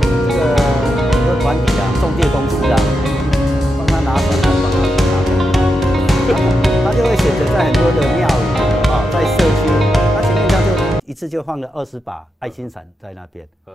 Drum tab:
CC |----------------|----------------|x---------------|----------------|
RD |----------------|----------------|--xxx-x-x-x-x-x-|x-xxx-x-x-x-x-x-|
HH |x-x-x-x-x-x-x-x-|x-x-x-x-xxx-----|----------------|----------------|
CP |----x-------x---|----x-----------|----x-------x---|----x-------x---|
SD |----o-------o---|----o-------o-oo|----o-------o---|----o-------o---|
FT |-------o------o-|--o----o--------|------o---o----o|------o---o----o|
BD |o---o---o---o---|o---o---o---o---|o---o---o---o---|o---o---o---o---|

CC |----------------|
RD |x-x-x-x-x-x-x-x-|
HH |----------------|
CP |----x-------x---|
SD |----o-------o---|
FT |------o--------o|
BD |o---o---o---o---|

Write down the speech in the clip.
这个很多团体啊，中介公司啊，你帮他拿伞还帮他打广告嘞，他他就会选择在很多的庙宇哈，在社区，他前面他就一次就放了二十把爱心伞在那边，